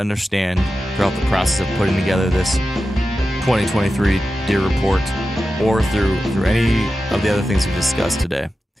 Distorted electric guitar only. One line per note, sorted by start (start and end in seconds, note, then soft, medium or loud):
0.57 1.22 C3 medium
0.57 1.23 G3 medium
0.57 1.22 C4 loud
1.23 1.44 C4 medium
1.23 1.44 G4 loud
1.23 1.45 C5 medium
1.45 1.87 C3 medium
1.45 1.87 G3 medium
1.45 1.88 C4 medium
1.87 2.09 D#3 medium
1.87 2.09 A#3 loud
1.87 2.09 D#4 loud
2.09 2.27 C3 medium
2.09 2.27 G3 medium
2.32 2.53 C3 medium
2.32 2.52 G3 medium
2.32 2.52 C4 medium
2.53 2.74 C4 medium
2.53 2.74 G4 loud
2.53 2.75 C5 loud
2.75 2.93 C3 medium
2.75 2.93 G3 medium
2.96 3.18 A#3 medium
2.96 3.18 F4 loud
2.96 3.18 A#4 medium
3.18 3.40 C4 medium
3.18 3.40 G4 loud
3.18 3.40 C5 medium
3.40 3.61 C3 medium
3.40 3.62 G3 medium
3.40 3.62 C4 loud
3.62 3.83 D#3 medium
3.62 3.83 A#3 medium
3.62 3.84 D#4 loud
3.83 4.01 C3 medium
3.83 4.01 G3 medium
4.05 4.70 C3 medium
4.05 4.69 G3 medium
4.05 4.68 C4 loud
4.69 4.92 C4 medium
4.69 4.92 G4 medium
4.69 4.92 C5 loud
4.92 5.35 C3 medium
4.92 5.36 G3 medium
4.92 5.37 C4 medium
5.36 5.58 D#3 medium
5.36 5.58 A#3 medium
5.36 5.58 D#4 medium
5.58 5.76 C3 medium
5.58 5.76 G3 medium
5.81 6.02 C3 medium
5.81 6.01 G3 loud
5.81 6.00 C4 loud
6.01 6.23 C4 medium
6.01 6.23 G4 medium
6.01 6.24 C5 loud
6.24 6.42 C3 medium
6.24 6.42 G3 medium
6.46 6.66 A#3 medium
6.46 6.67 F4 medium
6.46 6.67 A#4 medium
6.67 6.88 C4 medium
6.67 6.89 G4 medium
6.67 6.89 C5 medium
6.88 7.10 C3 medium
6.88 7.11 G3 loud
6.88 7.11 C4 loud
7.11 7.33 D#3 medium
7.11 7.33 A#3 loud
7.11 7.34 D#4 loud
7.34 7.51 C3 medium
7.34 7.51 G3 medium
7.55 8.20 C3 medium
7.55 8.19 G3 medium
7.55 8.19 C4 loud
8.20 8.24 C4 medium
8.20 8.24 G4 medium
8.20 8.24 C5 medium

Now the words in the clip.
understand throughout the process of putting together this 2023 deer report or through through any of the other things we've discussed today